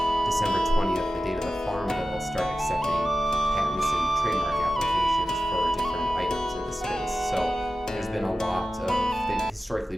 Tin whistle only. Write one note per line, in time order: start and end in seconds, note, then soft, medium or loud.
0.00 0.94 B5 medium
1.88 2.61 F#5 medium
2.59 2.84 A5 medium
2.82 3.07 C#6 medium
3.05 3.78 D6 medium
3.78 4.53 D6 medium
4.52 4.78 C#6 medium
4.76 5.26 B5 medium
5.27 5.74 B5 medium
5.78 5.86 B5 medium
5.85 5.92 C#6 soft
5.90 6.53 B5 medium
6.81 6.89 F#5 soft
6.87 6.98 G#5 soft
6.97 7.86 F#5 soft
8.89 9.14 B5 medium
9.12 9.50 A5 medium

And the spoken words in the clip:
December 20th, the date of the Farm Bill, start accepting patents and trademark applications for different items in the space. So there's been a lot of, they've historically